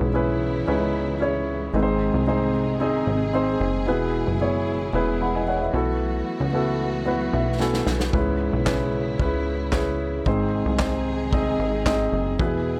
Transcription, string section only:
0.00 1.73 C#3 medium
0.00 1.73 E3 medium
0.00 5.70 G#3 medium
0.00 1.73 B3 medium
0.00 1.73 E4 medium
1.74 3.85 C3 medium
1.74 3.85 D#3 medium
1.74 3.85 D#4 medium
1.74 5.69 G#4 medium
3.87 5.71 B2 medium
3.87 10.22 E3 medium
3.87 5.72 E4 medium
5.74 8.11 F#3 medium
5.74 8.11 A3 medium
5.74 10.22 B3 medium
5.74 8.11 F#4 medium
8.13 10.24 C#3 medium
8.13 10.24 G#3 medium
8.13 10.24 E4 medium
10.26 12.37 C3 medium
10.26 12.37 D#3 medium
10.26 12.37 G#3 medium
10.26 12.37 D#4 medium
10.26 12.37 G#4 medium
12.39 12.80 B2 medium
12.39 12.80 G#3 medium
12.39 12.80 E4 medium
12.39 12.80 G#4 medium

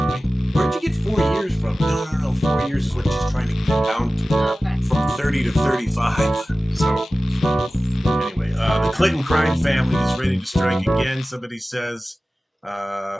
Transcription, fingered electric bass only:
0.24 0.49 B1 medium
0.55 0.68 D2 medium
0.87 1.12 A1 medium
1.18 1.30 C#2 medium
1.49 1.74 A1 medium
1.80 1.93 C#2 medium
2.12 2.37 B1 loud
2.43 2.56 D2 loud
2.74 2.87 B1 medium
2.90 3.04 E1 medium
3.05 3.19 F#1 medium
3.21 3.35 G#1 medium
3.37 3.62 A1 loud
3.68 3.80 C#2 medium
3.99 4.24 A1 medium
4.30 4.43 C#2 medium
4.61 4.87 B1 medium
4.93 5.05 D2 medium
5.24 5.49 B1 loud
5.55 5.68 D2 medium
5.86 6.12 A1 medium
6.18 6.30 C#2 medium
6.49 6.74 A1 medium
6.81 6.93 C#2 medium
7.12 7.37 B1 medium
7.43 7.56 D2 medium
7.74 7.99 B1 medium
8.05 8.18 D2 medium
8.36 8.87 A1 medium
8.99 9.12 E2 loud
9.30 9.63 E2 loud
9.61 10.11 B1 loud
10.24 10.36 F#2 medium
10.55 10.80 F#2 medium
10.87 11.01 A1 loud

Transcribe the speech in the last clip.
"Wait, where'd you get four years from?" No, no, no. Four years is what she's trying to get it down to, Okay. from thirty to thirty-five. So Jeez. anyway, Oh uh, the Clinton crime family is ready to strike again. Somebody says. Uh,